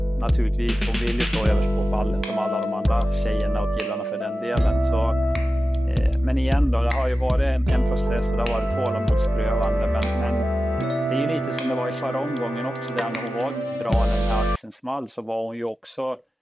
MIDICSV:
0, 0, Header, 1, 9, 480
1, 0, Start_track
1, 0, Tempo, 779221
1, 898, Time_signature, 4, 2, 24, 8
1, 8966, End_track
2, 0, Start_track
2, 0, Title_t, "Soft synth lead"
2, 0, Program_c, 0, 80
2, 0, Note_on_c, 0, 71, 93
2, 423, Note_off_c, 0, 71, 0
2, 1395, Note_on_c, 0, 76, 117
2, 1769, Note_on_c, 0, 72, 93
2, 1778, Note_off_c, 0, 76, 0
2, 1871, Note_on_c, 0, 74, 115
2, 1880, Note_off_c, 0, 72, 0
2, 2590, Note_on_c, 0, 76, 109
2, 2599, Note_off_c, 0, 74, 0
2, 4024, Note_off_c, 0, 76, 0
2, 5231, Note_on_c, 0, 76, 112
2, 5607, Note_on_c, 0, 72, 92
2, 5616, Note_off_c, 0, 76, 0
2, 5710, Note_on_c, 0, 74, 114
2, 5719, Note_off_c, 0, 72, 0
2, 6422, Note_on_c, 0, 76, 109
2, 6432, Note_off_c, 0, 74, 0
2, 7860, Note_off_c, 0, 76, 0
2, 8310, Note_on_c, 0, 73, 63
2, 8344, Note_on_c, 0, 74, 93
2, 8354, Note_off_c, 0, 73, 0
2, 8821, Note_off_c, 0, 74, 0
2, 8826, Note_on_c, 0, 74, 92
2, 8966, Note_off_c, 0, 74, 0
2, 8966, End_track
3, 0, Start_track
3, 0, Title_t, "Synth pluck"
3, 0, Program_c, 1, 84
3, 4970, Note_on_c, 1, 69, 66
3, 6508, Note_off_c, 1, 69, 0
3, 8813, Note_on_c, 1, 74, 76
3, 8966, Note_off_c, 1, 74, 0
3, 8966, End_track
4, 0, Start_track
4, 0, Title_t, "Tine electric piano"
4, 0, Program_c, 2, 4
4, 0, Control_c, 2, 64, 127
4, 0, Note_on_c, 2, 55, 62
4, 0, Note_on_c, 2, 65, 55
4, 0, Note_on_c, 2, 69, 57
4, 0, Note_on_c, 2, 71, 55
4, 0, Note_on_c, 2, 75, 55
4, 0, Note_on_c, 2, 76, 65
4, 865, Note_off_c, 2, 55, 0
4, 869, Note_off_c, 2, 65, 0
4, 874, Note_off_c, 2, 69, 0
4, 878, Note_off_c, 2, 71, 0
4, 882, Note_on_c, 2, 55, 75
4, 891, Note_on_c, 2, 65, 67
4, 900, Note_on_c, 2, 69, 68
4, 903, Note_off_c, 2, 76, 0
4, 907, Note_off_c, 2, 75, 0
4, 907, Control_c, 2, 64, 0
4, 909, Note_on_c, 2, 71, 67
4, 917, Note_on_c, 2, 76, 76
4, 1032, Control_c, 2, 64, 127
4, 2785, Note_off_c, 2, 55, 0
4, 2790, Note_off_c, 2, 65, 0
4, 2794, Note_off_c, 2, 69, 0
4, 2799, Note_off_c, 2, 71, 0
4, 2801, Note_on_c, 2, 48, 61
4, 2803, Note_off_c, 2, 76, 0
4, 2814, Note_on_c, 2, 59, 56
4, 2825, Control_c, 2, 64, 0
4, 2826, Note_on_c, 2, 63, 45
4, 2837, Note_on_c, 2, 74, 68
4, 2866, Note_on_c, 2, 64, 60
4, 2868, Note_off_c, 2, 63, 0
4, 2943, Control_c, 2, 64, 127
4, 4705, Note_off_c, 2, 48, 0
4, 4711, Note_off_c, 2, 59, 0
4, 4722, Note_on_c, 2, 55, 75
4, 4723, Note_off_c, 2, 74, 0
4, 4731, Note_on_c, 2, 65, 71
4, 4738, Note_off_c, 2, 64, 0
4, 4738, Note_on_c, 2, 69, 70
4, 4746, Control_c, 2, 64, 0
4, 4750, Note_on_c, 2, 71, 68
4, 4758, Note_on_c, 2, 76, 83
4, 4837, Control_c, 2, 64, 127
4, 6145, Note_off_c, 2, 55, 0
4, 6150, Note_off_c, 2, 65, 0
4, 6153, Note_off_c, 2, 69, 0
4, 6159, Note_off_c, 2, 71, 0
4, 6163, Note_off_c, 2, 76, 0
4, 6167, Note_on_c, 2, 55, 50
4, 6173, Note_on_c, 2, 65, 44
4, 6178, Note_on_c, 2, 69, 45
4, 6180, Note_on_c, 2, 71, 46
4, 6185, Note_on_c, 2, 79, 53
4, 6638, Note_on_c, 2, 48, 62
4, 6650, Note_on_c, 2, 59, 57
4, 6653, Note_off_c, 2, 55, 0
4, 6655, Note_off_c, 2, 65, 0
4, 6658, Note_off_c, 2, 69, 0
4, 6659, Note_off_c, 2, 71, 0
4, 6661, Note_on_c, 2, 64, 55
4, 6662, Note_off_c, 2, 79, 0
4, 6666, Control_c, 2, 64, 0
4, 6673, Note_on_c, 2, 73, 56
4, 6712, Note_off_c, 2, 73, 0
4, 6715, Note_on_c, 2, 74, 67
4, 6791, Control_c, 2, 64, 127
4, 8543, Note_off_c, 2, 48, 0
4, 8549, Note_off_c, 2, 59, 0
4, 8555, Note_off_c, 2, 64, 0
4, 8560, Note_on_c, 2, 55, 63
4, 8568, Note_on_c, 2, 65, 58
4, 8578, Note_on_c, 2, 69, 58
4, 8582, Note_off_c, 2, 74, 0
4, 8585, Control_c, 2, 64, 0
4, 8586, Note_on_c, 2, 71, 60
4, 8594, Note_on_c, 2, 75, 58
4, 8633, Note_off_c, 2, 75, 0
4, 8636, Note_on_c, 2, 77, 71
4, 8678, Control_c, 2, 64, 127
4, 8966, Note_off_c, 2, 55, 0
4, 8966, Note_off_c, 2, 65, 0
4, 8966, Note_off_c, 2, 69, 0
4, 8966, Note_off_c, 2, 71, 0
4, 8966, Note_off_c, 2, 77, 0
4, 8966, End_track
5, 0, Start_track
5, 0, Title_t, "Woodwind section"
5, 0, Program_c, 3, 71
5, 4736, Note_on_c, 3, 59, 70
5, 4736, Note_on_c, 3, 76, 72
5, 4737, Note_on_c, 3, 53, 75
5, 4738, Note_on_c, 3, 57, 68
5, 4739, Note_on_c, 3, 67, 86
5, 6638, Note_off_c, 3, 53, 0
5, 6638, Note_off_c, 3, 76, 0
5, 6639, Note_off_c, 3, 57, 0
5, 6655, Note_on_c, 3, 48, 77
5, 6655, Note_on_c, 3, 62, 70
5, 6656, Note_on_c, 3, 52, 73
5, 8474, Note_off_c, 3, 48, 0
5, 8474, Note_off_c, 3, 52, 0
5, 8474, Note_off_c, 3, 59, 0
5, 8474, Note_off_c, 3, 62, 0
5, 8474, Note_off_c, 3, 67, 0
5, 8579, Note_on_c, 3, 59, 72
5, 8579, Note_on_c, 3, 67, 89
5, 8580, Note_on_c, 3, 53, 79
5, 8581, Note_on_c, 3, 57, 76
5, 8581, Note_on_c, 3, 65, 71
5, 8966, Note_off_c, 3, 53, 0
5, 8966, Note_off_c, 3, 57, 0
5, 8966, Note_off_c, 3, 59, 0
5, 8966, Note_off_c, 3, 65, 0
5, 8966, Note_off_c, 3, 67, 0
5, 8966, End_track
6, 0, Start_track
6, 0, Title_t, "808-style bass"
6, 0, Program_c, 4, 38
6, 0, Note_on_c, 4, 31, 91
6, 165, Note_off_c, 4, 31, 0
6, 179, Note_on_c, 4, 31, 103
6, 874, Note_off_c, 4, 31, 0
6, 898, Note_on_c, 4, 31, 105
6, 1359, Note_off_c, 4, 31, 0
6, 1757, Note_on_c, 4, 31, 94
6, 2315, Note_off_c, 4, 31, 0
6, 2818, Note_on_c, 4, 36, 101
6, 3279, Note_off_c, 4, 36, 0
6, 3299, Note_on_c, 4, 36, 105
6, 3663, Note_off_c, 4, 36, 0
6, 3676, Note_on_c, 4, 36, 96
6, 4004, Note_off_c, 4, 36, 0
6, 4017, Note_on_c, 4, 36, 108
6, 4478, Note_off_c, 4, 36, 0
6, 4497, Note_on_c, 4, 36, 99
6, 4728, Note_off_c, 4, 36, 0
6, 4736, Note_on_c, 4, 31, 101
6, 5357, Note_on_c, 4, 43, 92
6, 5367, Note_off_c, 4, 31, 0
6, 5585, Note_off_c, 4, 43, 0
6, 5594, Note_on_c, 4, 31, 99
6, 6074, Note_on_c, 4, 38, 95
6, 6084, Note_off_c, 4, 31, 0
6, 6632, Note_off_c, 4, 38, 0
6, 8578, Note_on_c, 4, 31, 113
6, 8966, Note_off_c, 4, 31, 0
6, 8966, End_track
7, 0, Start_track
7, 0, Title_t, "Downlifter"
7, 0, Program_c, 5, 103
7, 8577, Note_on_c, 5, 60, 81
7, 8966, Note_off_c, 5, 60, 0
7, 8966, End_track
8, 0, Start_track
8, 0, Title_t, "Swell"
8, 0, Program_c, 6, 103
8, 6655, Note_on_c, 6, 60, 81
8, 8576, Note_off_c, 6, 60, 0
8, 8966, End_track
9, 0, Start_track
9, 0, Title_t, "Drums"
9, 179, Note_on_c, 9, 36, 89
9, 241, Note_off_c, 9, 36, 0
9, 423, Note_on_c, 9, 38, 53
9, 485, Note_off_c, 9, 38, 0
9, 502, Note_on_c, 9, 38, 55
9, 564, Note_off_c, 9, 38, 0
9, 582, Note_on_c, 9, 38, 68
9, 643, Note_off_c, 9, 38, 0
9, 660, Note_on_c, 9, 38, 65
9, 722, Note_off_c, 9, 38, 0
9, 740, Note_on_c, 9, 38, 88
9, 802, Note_off_c, 9, 38, 0
9, 821, Note_on_c, 9, 38, 81
9, 882, Note_off_c, 9, 38, 0
9, 897, Note_on_c, 9, 42, 62
9, 898, Note_on_c, 9, 36, 109
9, 959, Note_off_c, 9, 42, 0
9, 960, Note_off_c, 9, 36, 0
9, 1377, Note_on_c, 9, 26, 104
9, 1378, Note_on_c, 9, 42, 65
9, 1439, Note_off_c, 9, 26, 0
9, 1439, Note_off_c, 9, 42, 0
9, 1619, Note_on_c, 9, 42, 59
9, 1681, Note_off_c, 9, 42, 0
9, 1757, Note_on_c, 9, 36, 89
9, 1818, Note_off_c, 9, 36, 0
9, 1856, Note_on_c, 9, 42, 69
9, 1918, Note_off_c, 9, 42, 0
9, 2096, Note_on_c, 9, 42, 70
9, 2157, Note_off_c, 9, 42, 0
9, 2333, Note_on_c, 9, 42, 81
9, 2340, Note_on_c, 9, 26, 101
9, 2395, Note_off_c, 9, 42, 0
9, 2402, Note_off_c, 9, 26, 0
9, 2816, Note_on_c, 9, 42, 65
9, 2818, Note_on_c, 9, 36, 108
9, 2878, Note_off_c, 9, 42, 0
9, 2879, Note_off_c, 9, 36, 0
9, 3298, Note_on_c, 9, 26, 105
9, 3299, Note_on_c, 9, 42, 72
9, 3360, Note_off_c, 9, 26, 0
9, 3360, Note_off_c, 9, 42, 0
9, 3539, Note_on_c, 9, 42, 62
9, 3601, Note_off_c, 9, 42, 0
9, 3677, Note_on_c, 9, 36, 84
9, 3738, Note_off_c, 9, 36, 0
9, 3777, Note_on_c, 9, 42, 64
9, 3839, Note_off_c, 9, 42, 0
9, 4015, Note_on_c, 9, 42, 73
9, 4017, Note_on_c, 9, 36, 90
9, 4077, Note_off_c, 9, 42, 0
9, 4079, Note_off_c, 9, 36, 0
9, 4253, Note_on_c, 9, 42, 82
9, 4260, Note_on_c, 9, 26, 103
9, 4315, Note_off_c, 9, 42, 0
9, 4321, Note_off_c, 9, 26, 0
9, 4496, Note_on_c, 9, 36, 74
9, 4558, Note_off_c, 9, 36, 0
9, 4734, Note_on_c, 9, 42, 65
9, 4736, Note_on_c, 9, 36, 115
9, 4796, Note_off_c, 9, 42, 0
9, 4797, Note_off_c, 9, 36, 0
9, 5214, Note_on_c, 9, 26, 107
9, 5215, Note_on_c, 9, 42, 70
9, 5276, Note_off_c, 9, 26, 0
9, 5276, Note_off_c, 9, 42, 0
9, 5457, Note_on_c, 9, 42, 67
9, 5518, Note_off_c, 9, 42, 0
9, 5594, Note_on_c, 9, 36, 93
9, 5655, Note_off_c, 9, 36, 0
9, 5695, Note_on_c, 9, 42, 70
9, 5757, Note_off_c, 9, 42, 0
9, 5933, Note_on_c, 9, 42, 68
9, 5995, Note_off_c, 9, 42, 0
9, 6172, Note_on_c, 9, 42, 78
9, 6178, Note_on_c, 9, 26, 103
9, 6233, Note_off_c, 9, 42, 0
9, 6240, Note_off_c, 9, 26, 0
9, 6656, Note_on_c, 9, 42, 68
9, 6718, Note_off_c, 9, 42, 0
9, 7137, Note_on_c, 9, 26, 104
9, 7137, Note_on_c, 9, 42, 74
9, 7198, Note_off_c, 9, 26, 0
9, 7199, Note_off_c, 9, 42, 0
9, 7379, Note_on_c, 9, 42, 63
9, 7440, Note_off_c, 9, 42, 0
9, 7617, Note_on_c, 9, 42, 65
9, 7679, Note_off_c, 9, 42, 0
9, 7856, Note_on_c, 9, 42, 72
9, 7918, Note_off_c, 9, 42, 0
9, 7935, Note_on_c, 9, 42, 71
9, 7997, Note_off_c, 9, 42, 0
9, 7999, Note_on_c, 9, 37, 98
9, 8016, Note_on_c, 9, 42, 61
9, 8060, Note_off_c, 9, 37, 0
9, 8078, Note_off_c, 9, 42, 0
9, 8096, Note_on_c, 9, 42, 57
9, 8100, Note_on_c, 9, 26, 107
9, 8158, Note_off_c, 9, 42, 0
9, 8162, Note_off_c, 9, 26, 0
9, 8174, Note_on_c, 9, 42, 50
9, 8236, Note_off_c, 9, 42, 0
9, 8257, Note_on_c, 9, 42, 44
9, 8319, Note_off_c, 9, 42, 0
9, 8578, Note_on_c, 9, 36, 119
9, 8579, Note_on_c, 9, 42, 71
9, 8640, Note_off_c, 9, 36, 0
9, 8640, Note_off_c, 9, 42, 0
9, 8820, Note_on_c, 9, 42, 78
9, 8882, Note_off_c, 9, 42, 0
9, 8966, End_track
0, 0, End_of_file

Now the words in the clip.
naturligtvis, hon vill ju stå överst på pallen som alla de andra tjejerna och killarna för den delen. Så, eh, men igen då, det har ju varit en, en, process och det har varit tålamodsprövande men, men det är ju lite som det var i förra omgången också, där när hon var bra när den här axeln small så var hon ju också